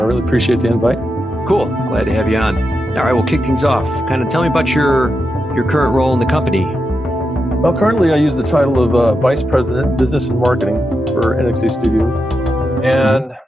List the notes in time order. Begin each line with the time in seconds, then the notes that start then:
Already playing: B2 C3 E4
0.09 C2 A4
0.24 E2
0.40 G2
0.55 F#2
0.71 G2
0.86 C2
1.02 E2
1.17 G2
1.33 E2
1.48 E2
1.64 G2
1.79 C3
1.95 C2
2.10 E2
2.25 E2
2.41 C2
2.56 C2
2.72 E2
2.87 G2
3.03 F#2
3.18 G2
3.34 C2
3.49 E2
3.65 G2
3.80 E2
3.96 E2
4.11 G2
4.27 C3
4.42 C2
4.57 E2
4.73 E2
4.88 C2
5.04 C2
5.19 E2
5.35 G2
5.50 F#2
5.66 G2
5.81 C2
5.97 E2
6.12 G2
6.28 E2
6.43 E2
6.58 G2
6.74 C3
6.89 C2
7.05 E2
7.20 E2
7.36 C2
7.51 C2
7.67 E2
7.82 G2
7.97 F#2
8.13 G2
8.28 C2
8.44 E2
8.59 G2
8.75 E2
8.90 E2
9.06 G2
9.21 C3
9.37 C2
9.52 E2
9.68 E2
9.83 C2
9.99 C2 G4, closed hi-hat, high conga
10.14 E2
10.30 G2
10.45 F#2, closed hi-hat
10.60 G2 D5, closed hi-hat
10.76 C2
10.91 E2 C5, high conga
11.07 G2, closed hi-hat
11.22 E2, closed hi-hat
11.38 E2
11.53 G2
11.69 C3, closed hi-hat
11.84 C2, closed hi-hat, high conga
12.00 E2
12.15 E2
12.31 C2, closed hi-hat
12.39 C5
12.46 C2 B4, closed hi-hat
12.61 E2
12.77 G2, high conga
12.93 F#2, closed hi-hat
13.08 G2, closed hi-hat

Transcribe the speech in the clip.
I really appreciate the invite. Cool. Glad to have you on. All right, we'll kick things off. Kind of tell me about your your current role in the company. Well, currently I use the title of uh, Vice President, Business and Marketing for NXA Studios. And mm-hmm.